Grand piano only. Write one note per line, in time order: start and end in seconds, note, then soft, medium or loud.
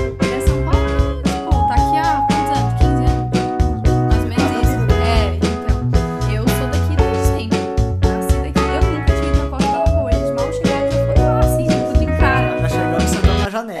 0.20 0.56 C4 medium
0.20 0.56 E4 medium
0.20 0.57 G4 medium
0.71 1.08 C#4 loud
0.71 1.08 E4 medium
0.71 1.09 G#4 loud
1.23 1.60 C#4 medium
1.23 1.60 E4 medium
1.23 1.61 G#4 medium
1.76 2.12 C#4 medium
1.76 2.13 E4 medium
1.76 2.13 G#4 medium
2.28 2.64 C#4 medium
2.28 2.65 E4 medium
2.28 2.66 G#4 medium
2.80 3.17 B3 medium
2.80 3.17 D#4 medium
2.80 3.18 F#4 medium
3.32 3.69 B3 medium
3.32 3.69 D#4 medium
3.32 3.70 F#4 medium
3.84 4.21 B3 medium
3.84 4.21 D#4 medium
3.84 4.22 F#4 medium
4.37 4.73 B3 medium
4.37 4.74 D#4 medium
4.37 4.74 F#4 medium
4.88 5.25 B3 medium
4.88 5.25 E4 medium
4.88 5.26 G#4 loud
5.41 5.77 B3 medium
5.41 5.78 E4 medium
5.41 5.78 G#4 medium
5.93 6.29 B3 medium
5.93 6.30 E4 medium
5.93 6.30 G#4 medium
6.45 6.82 B3 medium
6.45 6.82 E4 medium
6.45 6.83 G#4 medium
6.97 7.34 C#4 loud
6.97 7.34 F#4 medium
6.97 7.35 A4 loud
7.50 7.86 C#4 medium
7.50 7.87 F#4 medium
7.50 7.87 A4 medium
8.02 8.38 C#4 medium
8.02 8.39 F#4 medium
8.02 8.39 A4 medium
8.55 8.91 C#4 medium
8.55 8.91 F#4 medium
8.55 8.92 A4 medium
9.07 9.43 C#4 loud
9.07 9.43 E4 loud
9.07 9.44 G#4 loud
9.59 9.95 C#4 medium
9.59 9.96 E4 medium
9.59 9.96 G#4 medium
10.11 10.47 C#4 medium
10.11 10.48 E4 medium
10.11 10.48 G#4 medium
10.63 10.99 C#4 medium
10.63 11.00 E4 medium
10.63 11.00 G#4 medium
11.15 11.51 B3 medium
11.15 11.52 D#4 medium
11.15 11.52 F#4 medium
11.68 12.04 B3 medium
11.68 12.04 D#4 medium
11.68 12.05 F#4 medium
12.19 12.55 B3 medium
12.19 12.55 D#4 medium
12.19 12.56 F#4 medium
12.71 13.07 B3 medium
12.71 13.08 D#4 medium
12.71 13.08 F#4 medium
13.23 13.45 B3 medium
13.23 13.45 E4 medium
13.23 13.45 G#4 medium